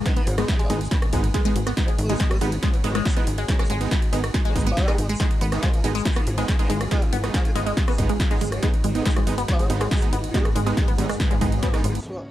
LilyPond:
<<
  \new Staff \with { instrumentName = "Supersaw synth" } { \time 4/4 \key gis \minor \tempo 4 = 140 <gis b dis'>16 r8 <gis b dis'>16 r8 <gis b dis'>16 r8. <gis b dis'>16 r8 <gis b dis'>16 r8 | <gis b dis'>16 r8 <gis b dis'>16 r8 <gis b dis'>16 r8. <gis b dis'>16 r8 <gis b dis'>16 r8 | <gis b dis'>16 r8 <gis b dis'>16 r8 <gis b dis'>16 r8. <gis b dis'>16 r8 <gis b dis'>16 r8 | <gis b dis'>16 r8 <gis b dis'>16 r8 <gis b dis'>16 r4 <gis b dis'>16 r16 <gis b dis'>16 r8 |
<gis b dis'>16 r8 <gis b dis'>16 r8 <gis b dis'>16 r8. <gis b dis'>16 r8 <gis b dis'>16 r8 | <gis b dis'>16 r8 <gis b dis'>16 r8 <gis b dis'>16 r8. <gis b dis'>16 r8 <gis b dis'>16 r8 | <gis b dis'>16 r8 <gis b dis'>16 r8 <gis b dis'>16 r8. <gis b dis'>16 r8 <gis b dis'>16 r8 | }
  \new Staff \with { instrumentName = "Synth arpeggio sound" } { \clef bass \time 4/4 \key gis \minor r16 b16 r16 gis16 r16 gis16 gis16 r16 b16 r16 gis16 r16 gis16 gis16 r16 b16 | r16 gis16 r16 gis16 gis16 r16 b16 r16 gis16 r16 gis16 gis16 r16 b16 r16 gis16 | r16 gis16 gis16 r16 b16 r16 gis16 r16 gis16 gis16 r16 b16 r16 gis16 r16 gis16 | gis16 r16 b16 r16 gis16 r16 gis16 gis16 r16 b16 r16 gis16 r16 gis16 gis16 r16 |
gis16 r16 b16 r16 gis16 r16 gis16 gis16 r16 b16 r16 gis16 r16 gis16 gis16 r16 | b16 r16 gis16 r16 gis16 gis16 r16 b16 r16 gis16 r16 gis16 gis16 r16 b16 r16 | gis16 r16 gis16 gis16 r16 b16 r16 gis16 r16 gis16 gis16 r16 b16 r16 gis16 r16 | }
  \new Staff \with { instrumentName = "Synth drone" } { \clef bass \time 4/4 \key gis \minor r1 | r1 | r1 | r1 |
gis,1~ | gis,1~ | gis,1 | }
  \new Staff \with { instrumentName = "Analog synth bass" } { \clef bass \time 4/4 \key gis \minor r8 gis,,8 r8 gis,,8 r8 gis,,8 r8 gis,,8 | r8 gis,,8 r8 gis,,8 r8 gis,,8 r8 gis,,8 | r8 gis,,8 r8 gis,,8 r8 gis,,8 r8 gis,,8 | r8 gis,,8 r8 gis,,8 r8 gis,,8 r8 gis,,8 |
r8 gis,,8 r8 gis,,8 r8 gis,,8 r8 gis,,8 | r8 gis,,8 r8 gis,,8 r8 gis,,8 r8 gis,,8 | r8 gis,,8 r8 gis,,8 r8 gis,,8 r8 gis,,8 | }
  \new DrumStaff \with { instrumentName = "Drums" } \drummode { \time 4/4 <hh bd cymr sn>16 <hh cymr>16 <hho cymr>16 <hh cymr ss>16 <hh bd cymr sn>16 <hh cymr>16 <hho cymr>16 <hh cymr>16 <hh bd cymr sn>16 <hh cymr ss>16 <hho bd cymr>16 <hh cymr>16 <hh bd cymr sn>16 <hh cymr>16 <hho cymr>16 <hh cymr ss>16 | <hh bd cymr sn>16 <hh cymr>16 <hho cymr>16 <hh cymr>16 <hh bd cymr sn>16 <hh cymr ss>16 <hho cymr>16 <hh cymr>16 <hh bd cymr sn>16 <hho cymr>16 <hho cymr>16 <hh cymr ss>16 <hh bd cymr sn>16 <hh cymr>16 <hho cymr>16 <hh cymr>16 | <hh bd cymr sn>16 <hh cymr ss>16 <hho cymr>16 <hh cymr>16 <hh bd cymr sn>16 <hh cymr>16 <hho cymr>16 <hh cymr ss>16 <hh bd cymr sn>16 <hh cymr>16 <hho bd cymr>16 <hh cymr>16 <hh bd cymr sn>16 <hh cymr ss>16 <hho cymr>16 <hh cymr>16 | <hh bd cymr sn>16 <hh cymr>16 <hho cymr>16 <hh cymr ss>16 <hh bd cymr sn>16 <hh cymr>16 <hho cymr>16 <hh cymr>16 <hh bd cymr sn>16 <hho cymr ss>16 <hho cymr>16 <hh cymr>16 <hh bd cymr sn>16 <hh cymr>16 <hho cymr>16 <hh cymr ss>16 |
<hh bd cymr sn>16 <hh cymr>16 <hho cymr>16 <hh cymr ss>16 <hh bd cymr sn>16 <hh cymr>16 <hho cymr>16 <hh cymr>16 <hh bd cymr sn>16 <hh cymr ss>16 <hho bd cymr>16 <hh cymr>16 <hh bd cymr sn>16 <hh cymr>16 <hho cymr>16 <hh cymr ss>16 | <hh bd cymr sn>16 <hh cymr>16 <hho cymr>16 <hh cymr>16 <hh bd cymr sn>16 <hh cymr ss>16 <hho cymr>16 <hh cymr>16 <hh bd cymr sn>16 <hho cymr>16 <hho cymr>16 <hh cymr ss>16 <hh bd cymr sn>16 <hh cymr>16 <hho cymr>16 <hh cymr>16 | <hh bd cymr sn>16 <hh cymr ss>16 <hho cymr>16 <hh cymr>16 <hh bd cymr sn>16 <hh cymr>16 <hho cymr>16 <hh cymr ss>16 <hh bd cymr sn>16 <hh cymr>16 <hho bd cymr>16 <hh cymr>16 <hh bd cymr sn>16 <hh cymr ss>16 <hho cymr>16 <hh cymr>16 | }
>>